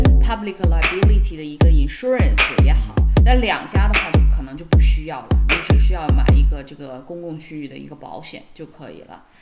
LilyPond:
\new DrumStaff \with { instrumentName = "Drums" } \drummode { \time 4/4 \tempo 4 = 154 bd4 r8 bd8 hc8 bd8 r4 | bd4 r8 bd8 hc8 bd8 r8 bd8 | bd4 r8 bd8 hc8 bd8 r4 | bd4 r8 bd8 hc8 bd8 r8 bd8 |
bd4 r4 r4 r4 | r4 r4 r4 r4 | }